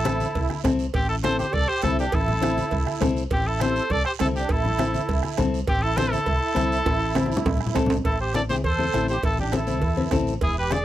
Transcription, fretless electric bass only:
Already playing: A1
0.35 C2
0.64 C2
0.94 A1
1.54 C2
1.83 C2
2.13 A1
2.72 C2
3.01 C2
3.31 A1
3.90 C2
4.20 C2
4.50 A1
5.09 C2
5.38 C2
5.68 A1
6.27 C2
6.56 C2
6.86 A1
7.45 C2
7.75 C2
8.05 A1
8.64 E2
8.94 A1
9.23 A1
9.82 E2
10.12 A1
10.41 E1

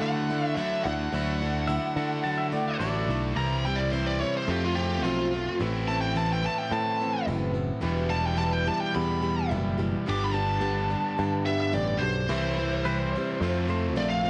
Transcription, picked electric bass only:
Already playing: D3
0.86 D2
1.13 D2
1.96 D3
2.80 A1
3.08 B1
3.36 C2
4.48 F2
5.03 B1
5.61 A1
6.71 A2
7.27 F#1
7.83 E1
8.96 E2
9.52 F#1
10.08 G1
11.19 G2
11.74 A1
12.02 B1
12.29 C2
13.41 F2
13.96 A#1

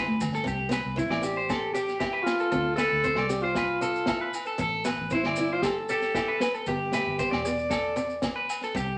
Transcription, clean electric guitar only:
Already playing: B4
0.35 A4
0.47 G4
0.73 B4
0.98 muted clean electric guitar stroke
1.11 D5
1.37 C5
1.50 A4
1.74 G4
2.00 G4
2.13 B4
2.40 A4
2.51 A4
2.78 B4
3.04 C5
3.18 D5
3.44 C5
3.57 B4
3.82 A4
4.08 A4
4.21 B4
4.47 A4
4.61 A4
4.86 B4
5.12 C5
5.27 D5
5.53 C5
5.64 A4
5.91 G4
6.15 G4
6.28 B4
6.55 A4
6.68 G4
6.93 B4
7.19 C5
7.31 D5
7.71 A4
7.97 muted clean electric guitar stroke
8.36 B4
8.64 A4
8.76 G4

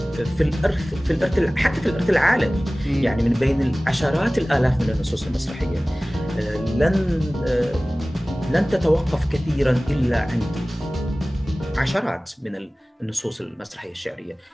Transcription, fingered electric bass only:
Already playing: A#1
0.25 C#2
0.93 C#2
1.06 C3
1.33 D#2
1.73 A#1
2.39 C#2
3.07 C#2
3.20 C3
3.46 D#2
3.89 A#1
4.54 C#2
5.21 C#2
5.34 C3
5.60 D#2
6.01 A#1
6.67 C#2
7.34 C#2
7.48 C3
7.74 D#2
8.14 A#1
8.81 C#2
9.49 C#2
9.61 C3
9.88 D#2
10.28 A#1
10.94 C#2
11.62 C#2
11.75 C3

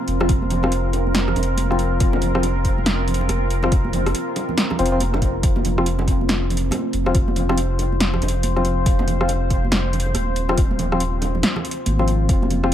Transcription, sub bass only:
0.08 F1
1.36 F1
2.00 F1
3.29 F1
4.79 F1
5.43 F1
6.93 F1
8.22 F1
8.86 F1
10.15 D#1
11.86 G#1
12.29 F1

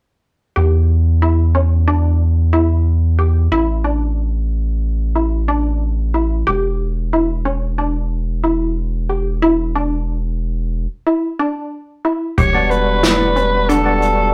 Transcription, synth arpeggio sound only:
0.56 G4
1.22 E4
1.55 C#4
1.88 D4
2.53 E4
3.19 G4
3.52 E4
3.84 D4
5.15 E4
5.48 D4
6.14 E4
6.47 G4
7.13 E4
7.45 C#4
7.78 D4
8.44 E4
9.09 G4
9.42 E4
9.75 D4
11.07 E4
11.39 D4
12.05 E4
12.38 G4
13.03 E4
13.36 C#4
13.69 D4

